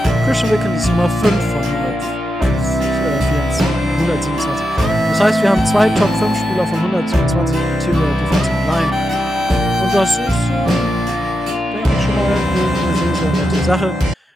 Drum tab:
CC |------------------------|------------------------|------------------------|------------------------|
HH |x---x---x---x---x---x---|x---x---x---x---x---x---|x---x---x---x---x---x---|x---x---x---x---x---x---|
SD |------------o-----------|------------o-----------|------------o-----------|------------o-----------|
FT |------------------------|------------------------|------------------------|------------------------|
BD |o-------o---------------|o-----------------------|o-------o---------------|o-----------------------|

CC |------------------------|x---------------------x-|
HH |x---x---x---x---x---x---|------------------------|
SD |------------o-----------|-----o-o-o-o-o-o-o------|
FT |------------------------|----o-o-o-o-o-o-o-o-----|
BD |o-------o---------------|o---------------------o-|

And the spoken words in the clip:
Christian Wilkins ist Nummer 5 von 124, 127. Äh, das heißt, wir haben zwei Top 5 Spieler von 127 Interior Defensive Linemen. Und das ist, äh, denke ich, schon mal eine ne sehr, sehr nette Sache.